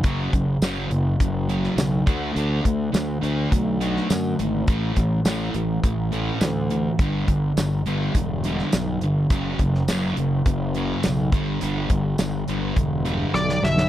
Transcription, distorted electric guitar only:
\new Staff \with { instrumentName = "Distorted electric guitar" } { \clef bass \time 4/4 \key g \lydian \tempo 4 = 104 <fis, cis fis>8 <fis, cis>8 <fis, cis fis>8 <fis, cis>8 <fis, cis>8 <fis, cis fis>8 <fis, cis>8 <d a d'>8 | <d a d'>8 <d a>8 <d a>8 <d a d'>8 <d a>8 <d a d'>8 <d a>8 <d a>8 | <a, e a>8 <a, e>8 <a, e a>8 <a, e>8 <a, e>8 <a, e a>8 <a, e>8 <a, e>8 | <g, d g>8 <g, d>8 <g, d>8 <g, d g>8 <g, d>8 <g, d g>8 <g, d>8 <g, d>8 |
<fis, cis fis>8 <fis, cis>8 <fis, cis fis>8 <fis, cis>8 <fis, cis>8 <fis, cis fis>8 <fis, cis>8 <g, d g>8 | <g, d g>8 <g, d>8 <g, d>8 <g, d g>8 <g, d>8 <g, d g>8 <g, d>8 <g, d>8 | }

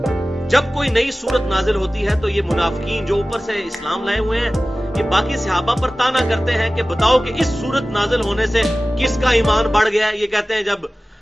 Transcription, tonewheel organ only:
\new Staff \with { instrumentName = "Tonewheel organ" } { \time 6/8 \key bes \lydian \tempo 4. = 49 r2. | <g bes f' a'>2. | <c bes d' g'>2. | <bes, a d'>2. | }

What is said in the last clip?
جب کوئی نئی صورت نازل ہوتی ہے تو یہ منافقین جو اوپر سے اسلام لائے ہوئے ہیں، یہ باقی صحابہ پر تانا کرتے ہیں کہ بتاؤ کہ اس صورت نازل ہونے سے کس کا ایمان بڑھ گیا یہ کہتے ہیں جب